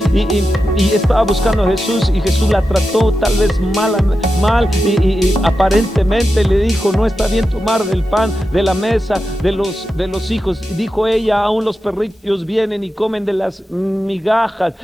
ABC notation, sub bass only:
X:1
M:4/4
L:1/16
Q:"Swing 16ths" 1/4=122
K:F#m
V:1 name="Sub bass" clef=bass
F,,, z C,,4- C,, z3 E,,,3 F,,, z2 | F,,, z C,,4- C,, z3 E,,,3 F,,, z2 | F,,, z C,,4- C,, z3 F,,,4- F,,, z | F,,, z C,,4- C,, z3 E,,,3 F,,, z2 |
F,,, z C,,4- C,, z3 E,,,3 F,,, z2 | F,,, z C,,4- C,, z3 E,,,3 F,,, z2 | F,,, z C,,4- C,, z3 E,,,3 F,,, z2 |]